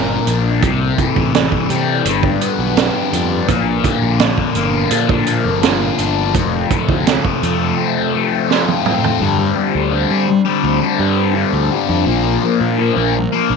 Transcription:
0.00 0.17 G1 medium
0.00 0.62 A#2 medium
0.00 0.61 F3 medium
0.00 0.61 A#3 medium
0.00 0.63 A#3 medium
0.00 0.60 D4 medium
0.00 0.62 A#4 medium
0.27 0.62 A#1 medium
0.27 0.63 D4 medium
0.27 closed hi-hat medium
0.62 0.91 C2 medium
0.62 2.05 C3 medium
0.62 3.46 G3 medium
0.62 2.04 C4 medium
0.62 2.04 E4 medium
0.62 2.04 A4 medium
0.62 kick loud
0.62 closed hi-hat medium
0.98 1.33 E3 medium
0.98 kick medium
0.98 closed hi-hat medium
1.16 1.45 A1 medium
1.16 kick medium
1.34 2.05 E3 medium
1.34 snare loud
1.34 closed hi-hat medium
1.52 kick medium
1.70 1.99 C3 medium
1.70 2.06 G3 medium
1.70 closed hi-hat medium
2.05 2.34 G1 loud
2.05 3.49 G2 medium
2.05 3.47 B3 medium
2.05 6.31 D4 medium
2.05 3.48 B4 medium
2.05 closed hi-hat medium
2.23 kick medium
2.41 3.48 B3 medium
2.41 closed hi-hat medium
2.59 2.88 B1 medium
2.77 3.48 G4 medium
2.77 snare loud
2.77 closed hi-hat medium
3.12 3.42 F2 medium
3.12 3.48 D4 medium
3.12 closed hi-hat medium
3.48 3.78 A#1 medium
3.48 5.27 A#2 medium
3.48 6.33 F3 medium
3.48 6.32 A#3 medium
3.48 6.32 A#4 medium
3.48 kick medium
3.48 closed hi-hat medium
3.84 4.19 D3 medium
3.84 kick medium
3.84 closed hi-hat medium
4.02 4.31 A#1 medium
4.20 5.99 D3 medium
4.20 snare loud
4.20 closed hi-hat medium
4.38 kick medium
4.55 4.84 G1 medium
4.55 5.27 A#3 medium
4.55 closed hi-hat medium
4.91 5.47 A#2 loud
4.91 5.98 D4 medium
4.91 closed hi-hat medium
5.09 kick medium
5.26 6.35 A#3 medium
5.26 closed hi-hat medium
5.45 5.89 G1 medium
5.63 6.35 F4 medium
5.63 snare loud
5.63 closed hi-hat medium
5.99 6.35 G1 medium
5.99 6.35 D4 medium
5.99 closed hi-hat medium
6.34 6.64 F1 medium
6.34 8.14 F2 medium
6.34 9.18 F3 medium
6.34 9.18 A3 medium
6.34 9.18 C4 medium
6.34 9.18 A4 medium
6.34 kick medium
6.34 closed hi-hat medium
6.71 8.50 C3 medium
6.71 kick medium
6.71 closed hi-hat medium
6.88 7.17 D2 medium
6.88 kick medium
7.07 8.86 F3 medium
7.07 snare loud
7.07 closed hi-hat medium
7.25 kick medium
7.42 7.71 F2 medium
7.42 8.13 A3 medium
7.42 closed hi-hat medium
7.78 8.84 C4 medium
8.14 9.21 A3 medium
8.50 9.21 F4 medium
8.50 snare medium
8.68 high tom medium
8.85 9.21 C4 medium
8.85 mid tom medium
9.04 floor tom medium
9.20 9.54 G2 medium
9.20 9.50 G2 loud
9.20 9.39 D3 medium
9.20 12.04 G3 medium
9.20 9.37 G3 loud
9.20 12.04 C4 medium
9.20 13.56 D4 medium
9.20 12.05 C5 medium
9.38 9.56 D3 medium
9.38 9.57 G3 medium
9.56 9.90 G2 medium
9.56 9.92 D3 medium
9.56 9.93 G3 medium
9.75 10.04 D2 loud
9.91 10.26 G2 medium
9.91 10.10 D3 medium
9.91 10.07 G3 loud
10.09 10.27 D3 medium
10.09 10.27 G3 medium
10.09 10.40 G3 medium
10.28 muted distorted electric guitar stroke soft
10.45 10.82 D3 medium
10.45 10.79 G3 medium
10.64 10.78 D2 loud
10.80 10.99 D3 medium
10.80 11.00 G3 medium
10.98 11.33 G2 medium
10.98 11.43 G2 medium
10.98 11.34 D3 medium
10.98 11.35 G3 medium
11.34 11.69 G2 medium
11.34 11.71 D3 medium
11.34 11.72 G3 loud
11.53 11.68 D2 medium
11.71 12.05 G2 medium
11.71 11.90 D3 medium
11.71 11.87 G3 medium
11.88 12.04 F2 medium
11.88 12.06 D3 medium
11.88 12.05 G3 medium
12.05 12.36 A#1 loud
12.05 12.41 A#2 medium
12.05 13.56 F3 medium
12.05 12.26 F3 loud
12.05 13.56 A#3 medium
12.05 12.22 A#3 loud
12.05 13.56 A#4 medium
12.24 12.43 F3 medium
12.24 12.44 A#3 medium
12.42 12.77 A#2 medium
12.42 12.79 F3 medium
12.42 12.80 A#3 medium
12.60 12.90 A#2 medium
12.78 13.14 A#2 medium
12.78 12.98 F3 loud
12.78 12.95 A#3 medium
12.96 13.26 A#1 medium
12.96 13.14 F3 medium
12.96 13.14 A#3 medium
13.15 muted distorted electric guitar stroke medium
13.32 13.56 F3 medium
13.32 13.56 A#3 medium
13.50 13.56 A#1 loud

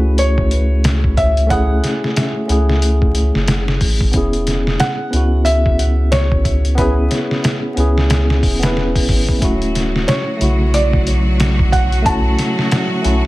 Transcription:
0.00 1.81 C#2 medium
0.00 1.47 A3 medium
0.00 1.49 C#4 medium
0.00 1.51 E4 medium
0.00 1.49 F#4 medium
0.00 1.53 G#4 medium
0.00 0.21 B4 medium
0.18 1.14 C#5 medium
0.18 closed hi-hat medium
0.38 kick medium
0.51 closed hi-hat medium
0.84 snare loud
0.84 closed hi-hat medium
1.04 kick medium
1.17 1.48 E5 loud
1.17 kick medium
1.17 closed hi-hat medium
1.37 closed hi-hat soft
1.47 2.44 A3 medium
1.47 2.45 C#4 medium
1.47 3.77 F#5 medium
1.47 kick loud
1.47 closed hi-hat medium
1.51 2.46 E4 medium
1.51 2.47 G#4 loud
1.84 snare soft
1.84 closed hi-hat medium
2.04 snare soft
2.16 snare loud
2.16 closed hi-hat medium
2.46 3.31 C#2 medium
2.46 4.09 A3 medium
2.46 4.10 C#4 medium
2.46 4.11 E4 medium
2.46 closed hi-hat medium
2.52 4.12 G#4 medium
2.69 snare soft
2.82 closed hi-hat medium
3.02 kick medium
3.15 closed hi-hat medium
3.35 3.79 F#1 medium
3.35 snare soft
3.48 snare loud
3.48 closed hi-hat medium
3.68 snare medium
3.81 4.11 A1 medium
3.81 kick medium
3.81 open hi-hat medium
4.01 kick medium
4.12 4.77 E1 medium
4.12 5.09 B3 medium
4.12 5.09 C#4 medium
4.12 kick loud
4.12 closed hi-hat medium
4.16 5.11 E4 medium
4.16 5.11 G#4 medium
4.33 closed hi-hat soft
4.47 snare soft
4.47 closed hi-hat medium
4.67 snare soft
4.80 5.48 F#5 loud
4.80 snare loud
4.80 closed hi-hat medium
5.10 7.08 C#2 medium
5.10 6.73 B3 medium
5.10 6.74 C#4 medium
5.10 6.75 E4 medium
5.10 closed hi-hat medium
5.16 6.76 F#4 medium
5.45 6.13 E5 loud
5.45 closed hi-hat medium
5.66 kick medium
5.79 closed hi-hat medium
6.12 6.74 C#5 medium
6.12 snare loud
6.12 closed hi-hat medium
6.32 kick loud
6.45 kick medium
6.45 closed hi-hat medium
6.65 closed hi-hat soft
6.75 7.72 B3 medium
6.75 7.73 C#4 medium
6.75 7.74 E4 medium
6.75 8.06 B4 medium
6.75 kick loud
6.75 closed hi-hat medium
6.81 7.75 G#4 loud
7.11 snare soft
7.11 closed hi-hat medium
7.31 snare soft
7.44 snare loud
7.44 closed hi-hat medium
7.74 8.42 C#2 medium
7.74 8.57 B3 medium
7.74 8.58 C#4 medium
7.74 closed hi-hat medium
7.78 8.59 E4 medium
7.78 8.60 G#4 medium
7.98 snare soft
8.10 snare loud
8.10 closed hi-hat medium
8.30 snare soft
8.43 9.06 E1 medium
8.43 kick medium
8.43 open hi-hat medium
8.59 9.37 B3 medium
8.59 9.38 C#4 medium
8.59 snare loud
8.59 closed hi-hat medium
8.64 9.39 E4 medium
8.64 9.40 B4 medium
8.77 snare soft
8.96 kick medium
8.96 open hi-hat medium
9.09 9.26 G#1 loud
9.09 kick medium
9.09 open hi-hat medium
9.29 kick medium
9.39 10.05 D1 medium
9.39 13.27 F#3 medium
9.39 10.36 A3 medium
9.39 10.37 C#4 medium
9.39 10.38 E4 medium
9.39 13.27 F#4 medium
9.39 kick loud
9.39 closed hi-hat medium
9.45 10.39 F#4 medium
9.62 closed hi-hat soft
9.75 snare soft
9.75 closed hi-hat medium
9.96 snare soft
10.08 10.75 C#5 medium
10.08 snare loud
10.08 closed hi-hat medium
10.37 12.36 B1 medium
10.37 12.02 C#3 medium
10.37 12.00 A3 medium
10.37 12.02 E4 medium
10.37 closed hi-hat medium
10.43 12.04 F#4 medium
10.74 11.76 D5 medium
10.74 closed hi-hat medium
10.93 kick medium
11.07 closed hi-hat medium
11.40 snare loud
11.40 closed hi-hat medium
11.59 kick loud
11.72 12.06 F#5 loud
11.72 kick medium
11.72 closed hi-hat medium
11.92 closed hi-hat soft
12.02 13.00 A3 medium
12.02 13.01 C#4 medium
12.02 13.27 A5 loud
12.02 kick loud
12.02 closed hi-hat medium
12.07 13.02 E4 medium
12.07 13.03 F#4 loud
12.39 snare soft
12.39 closed hi-hat medium
12.59 snare soft
12.72 snare loud
12.72 closed hi-hat medium
13.02 13.27 B1 medium
13.02 13.27 A3 medium
13.02 13.27 C#4 medium
13.02 closed hi-hat medium
13.06 13.27 E4 medium
13.06 13.27 F#4 medium

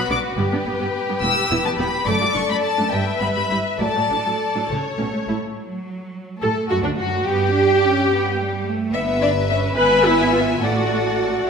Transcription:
0.00 0.39 F#4 medium
0.00 0.35 B4 medium
0.00 0.11 B5 medium
0.10 0.15 B1 soft
0.10 0.17 B2 soft
0.10 0.16 B3 soft
0.10 0.16 D4 soft
0.10 0.18 D6 medium
0.38 0.43 G1 medium
0.38 0.44 G2 medium
0.38 0.44 G3 medium
0.38 0.44 B3 medium
0.38 2.07 G4 medium
0.38 2.03 B4 medium
0.52 0.58 G2 soft
0.52 0.58 B3 soft
0.52 0.58 D4 soft
0.66 0.72 G1 soft
0.66 0.72 G2 soft
0.66 0.72 B3 soft
0.80 0.85 G2 medium
0.80 0.86 G3 medium
0.80 0.86 B3 medium
1.08 1.14 G2 soft
1.08 1.15 B3 soft
1.22 1.27 E1 medium
1.22 1.28 E2 medium
1.22 1.28 B3 medium
1.22 1.62 E6 medium
1.50 1.56 E1 soft
1.50 1.56 E2 soft
1.50 1.56 B3 soft
1.50 1.56 E4 soft
1.65 1.70 E2 medium
1.65 1.71 B3 medium
1.65 1.71 A5 medium
1.79 1.84 E1 soft
1.79 1.84 E2 soft
1.79 1.84 B3 soft
1.79 1.84 G4 soft
1.79 2.06 B5 medium
2.06 2.12 F#1 medium
2.06 2.12 F#2 medium
2.06 2.13 A3 medium
2.06 2.90 A4 soft
2.06 2.92 D5 soft
2.06 2.35 D6 medium
2.21 2.26 F#2 soft
2.21 2.27 A3 soft
2.21 2.27 F#4 soft
2.35 2.41 F#1 soft
2.35 2.41 F#2 soft
2.35 2.41 A3 soft
2.35 2.40 D4 soft
2.35 2.49 C#6 medium
2.49 2.54 F#2 medium
2.49 2.55 A3 medium
2.49 2.55 B5 medium
2.64 2.92 A5 medium
2.78 2.83 F#2 soft
2.78 2.84 A3 soft
2.78 2.84 D4 soft
2.92 2.98 G1 medium
2.92 2.99 G2 medium
2.92 2.98 G3 medium
2.92 3.80 B4 soft
2.92 3.80 E5 soft
2.92 3.21 G5 medium
3.20 3.27 G1 soft
3.20 3.27 G2 soft
3.20 3.27 G3 soft
3.20 3.27 B3 soft
3.20 3.26 B5 medium
3.36 3.42 G2 medium
3.36 3.42 G3 medium
3.36 3.49 B5 medium
3.50 3.57 G1 soft
3.50 3.57 G2 soft
3.50 3.57 G3 soft
3.50 3.57 E4 soft
3.50 3.58 B5 medium
3.80 3.86 A1 medium
3.80 3.86 A2 medium
3.80 3.86 F#3 medium
3.80 3.86 A3 soft
3.80 5.36 A4 soft
3.80 4.69 D5 soft
3.80 4.67 A5 medium
3.96 4.02 A2 soft
3.96 4.01 F#3 soft
3.96 4.02 F#4 soft
4.10 4.16 A1 soft
4.10 4.17 A2 soft
4.10 4.16 F#3 soft
4.10 4.16 D4 soft
4.25 4.32 A2 medium
4.25 4.31 F#3 medium
4.25 4.31 A3 soft
4.55 4.61 A2 soft
4.55 4.61 F#3 soft
4.55 4.61 D4 soft
4.69 4.75 A1 medium
4.69 4.78 C#3 medium
4.69 4.76 A3 soft
4.69 5.36 C#5 soft
4.98 5.04 A1 soft
4.98 5.07 B2 medium
4.98 5.04 A3 soft
4.98 5.04 C#4 soft
5.13 5.19 A3 medium
5.28 5.33 A1 soft
5.28 5.57 A2 soft
5.28 5.34 A3 soft
5.28 5.34 E4 soft
5.57 6.38 F#3 soft
6.42 6.50 A2 medium
6.42 7.27 A3 soft
6.42 6.68 A4 medium
6.42 6.50 A4 medium
6.42 6.51 A4 medium
6.69 6.84 F#2 medium
6.69 6.83 F#4 medium
6.69 6.76 F#4 medium
6.83 6.98 D2 medium
6.83 6.89 D4 soft
6.83 6.89 D4 medium
6.83 6.90 D4 medium
6.97 7.26 F#2 medium
6.97 7.25 F#4 medium
6.97 7.26 F#4 medium
7.25 8.64 G2 medium
7.25 7.54 B3 medium
7.25 8.66 G4 medium
7.25 8.67 G4 medium
7.54 7.82 D4 medium
7.83 8.11 C#4 medium
8.12 8.39 B3 medium
8.39 8.66 G3 medium
8.66 8.94 A3 medium
8.93 9.73 G1 medium
8.93 9.21 B3 medium
8.93 10.57 B4 medium
8.93 9.73 E5 medium
8.93 9.02 E5 medium
9.22 9.30 D4 medium
9.22 9.30 D5 medium
9.49 9.76 C#4 medium
9.49 9.58 E5 medium
9.76 10.60 G#1 medium
9.76 10.59 B3 medium
9.76 10.03 B4 medium
9.76 10.60 E5 medium
9.76 10.60 G#5 medium
10.05 10.33 E4 medium
10.33 10.62 F4 medium
10.61 11.46 A1 medium
10.61 11.40 A3 medium
10.61 11.46 F#4 medium
10.61 11.46 A4 soft
10.61 11.47 D5 medium
10.61 11.48 F#5 soft

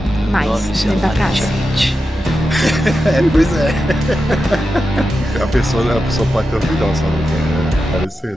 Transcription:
0.00 1.11 C3 medium
0.00 1.11 G3 medium
0.00 1.11 D4 medium
0.05 1.11 G#1 medium
0.05 1.13 G#2 loud
0.05 floor tom medium
0.41 snare medium
0.75 snare medium
0.96 snare medium
1.15 1.78 C1 medium
1.15 1.80 C2 loud
1.15 8.05 C3 medium
1.15 8.05 G3 medium
1.15 8.05 D4 medium
1.15 kick loud
1.15 crash loud
1.51 snare soft
1.81 2.21 C1 medium
1.81 2.16 C2 medium
1.81 ride medium
2.25 3.30 D#1 loud
2.25 3.33 D#2 loud
2.25 snare loud
2.25 ride loud
2.92 ride medium
3.34 4.40 D1 loud
3.34 4.43 D2 loud
3.34 kick loud
3.34 ride loud
4.01 ride medium
4.44 5.07 G1 medium
4.44 5.09 G2 loud
4.44 snare loud
4.44 ride loud
5.10 5.50 C1 medium
5.10 5.45 C2 medium
5.10 ride medium
5.52 6.16 C1 medium
5.52 6.19 C2 loud
5.52 kick loud
5.52 ride loud
6.19 6.60 C1 medium
6.19 6.55 C2 medium
6.19 ride medium
6.61 7.69 D#1 medium
6.61 7.71 D#2 loud
6.61 snare loud
6.61 ride loud
7.28 ride medium
7.71 8.05 D1 loud
7.71 8.05 D2 loud
7.71 kick loud
7.71 ride loud

